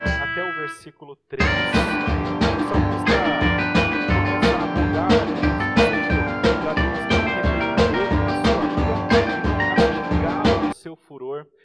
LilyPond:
<<
  \new Staff \with { instrumentName = "Clean electric guitar" } { \time 4/4 \key g \mixolydian \tempo 4 = 179 e'2 r2 | <bes' d''>8 <bes' d''>8 <g' b'>8 <g' b'>8 g'2 | r4 <bes' d''>8 <bes' d''>8 <bes' d''>8 <g' b'>8 <g' b'>8 <g' b'>8 | <f' a'>8 <f' a'>8 <f' a'>8 g'2 r8 |
g'8 a'8 b'8 d''8 g''8 f''4 r8 | d''4 g''8 c''4 bes'8 c''8 bes'8~ | bes'8 g'2 r8 d''8 g''8~ | g''8 bes''8 g''2 r4 | }
  \new Staff \with { instrumentName = "Steel-string acoustic guitar" } { \time 4/4 \key g \mixolydian r1 | <g, d f b f' g'>8 <f b f' g'>8 <f b f' g'>8 <f b f' g'>8 <g, d f b f' g'>8 <f b f' g'>8 <f b f' g'>8 <f b f' g'>8 | <g, d f b f' g'>8 <f b f' g'>8 <f f'>8 <f b f' g'>8 <g, d f b f' g'>8 <f b f' g'>8 <f b f'>8 <f b f' g'>8 | <g, d f b f' g'>8 <f b f' g'>8 <f b f' g'>8 <f b f' g'>8 <g, d f b f' g'>8 <f b f' g'>8 f8 <f b f' g'>8 |
<g, d f b f' g'>8 <f b f' g'>8 <f b f' g'>8 <f b f' g'>8 <g, d f b f' g'>8 <f b f' g'>8 <f b f' g'>8 <f b f' g'>8 | <c g bes e' g'>8 <bes e' g'>8 <g bes e' g'>8 <bes e' g'>8 <c g bes e' g'>8 <bes e' g'>8 <g bes>8 <bes e' g'>8 | <g, d f b f' g'>8 <f b f' g'>8 <f b f' g'>8 <f b f' g'>8 <g, d f b f' g'>8 <f b f' g'>8 <f f'>8 <f b f' g'>8 | <g, d f b f' g'>8 <f b f' g'>8 <f b f' g'>8 <f b f' g'>8 <g, d f b f' g'>8 <f b f' g'>8 <f f' g'>8 <f b f' g'>8 | }
  \new Staff \with { instrumentName = "Clean electric guitar" } { \clef bass \time 4/4 \key g \mixolydian r1 | <g, d>4 <g, e>8 <g, d>8 <g, d>4 <g, e>8 <g, d>8 | <g, d>4 <g, e>8 <g, d>8 <g, d>4 <g, e>8 <g, d>8 | <g, d>4 <g, e>8 <g, d>8 <g, d>4 <g, e>8 <g, d>8 |
<g, d>4 <g, e>8 <g, d>8 <g, d>4 <g, e>8 <g, d>8 | <c g>4 <c a>8 <c g>8 <c g>4 <c a>8 <c g>8 | <g, d>4 <g, e>8 <g, d>8 <g, d>4 <g, e>8 <g, d>8 | <g, d>4 <g, e>8 <g, d>8 <g, d>4 <g, e>8 <g, d>8 | }
  \new Staff \with { instrumentName = "Upright bass" } { \clef bass \time 4/4 \key g \mixolydian r1 | g,,8 r8 b,,8 r8 f,,8 r8 g,,8 r8 | g,,8 r8 b,,8 r8 f,,8 r8 g,,8 r8 | g,,8 r8 b,,8 r8 f,,8 r8 g,,8 r8 |
g,,8 r8 b,,8 r8 f,,8 r8 b,,8 r8 | c,8 r8 e,8 r8 bes,,8 r8 fis,,8 r8 | g,,8 r8 b,,8 r8 f,,8 r8 g,,8 r8 | g,,8 r8 b,,8 r8 f,,8 r8 g,,8 r8 | }
  \new DrumStaff \with { instrumentName = "Drums" } \drummode { \time 4/4 <cymc bd>4 r4 r4 r4 | <cymc bd sn>8 sn8 <hhp bd sn>8 sn16 sn16 <bd sn>8 sn8 <hhp bd sn>8 sn16 sn16 | <bd sn>8 sn8 <hhp bd sn>8 sn8 <bd sn>8 sn8 <hhp bd sn>8 sn16 sn16 | <bd sn>8 sn8 <hhp bd sn>8 sn8 <bd sn>8 sn8 <hhp bd sn>8 sn16 sn16 |
<bd sn>8 sn8 <hhp bd sn>8 sn16 sn16 <bd sn>8 sn8 <hhp bd sn>8 sn16 sn16 | <bd sn>8 sn8 <hhp bd sn>8 sn8 <bd sn>8 sn8 <hhp bd sn>8 sn16 sn16 | <bd sn>8 sn8 <hhp bd sn>8 sn16 sn16 <bd sn>8 sn8 <hhp bd sn>8 sn8 | <bd sn>8 sn8 <hhp bd sn>8 sn16 sn16 <bd sn>8 sn8 <hhp bd sn>8 sn8 | }
>>